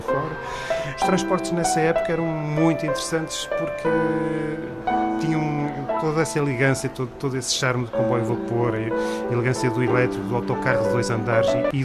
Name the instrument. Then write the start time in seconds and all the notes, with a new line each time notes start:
grand piano
Already playing: A4 B4
0.08 C3 C5
0.70 E5
1.02 G3 C4 E4 G5
1.64 F#5
1.96 E5
2.57 D5
2.88 C5
3.51 D5
3.85 A2 B4
4.87 A3 B3 E4 F#5
5.89 E5 A5
5.94 B5 E6
7.93 A2 C#5
8.27 G3
8.59 E4
8.91 A3 B4
9.24 G4
9.56 E4 A4
9.87 G2 G4
10.22 G3
10.53 D4 A4
10.69 C#5
10.84 G3 B4
11.17 B3
11.33 C#5
11.48 D4 E5
11.64 D5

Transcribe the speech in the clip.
fora. Os transportes nessa época eram muito interessantes porque tinham toda essa elegância, todo, todo esse charme do comboio vapor, a elegância do elétrico, do autocarro de dois andares e, e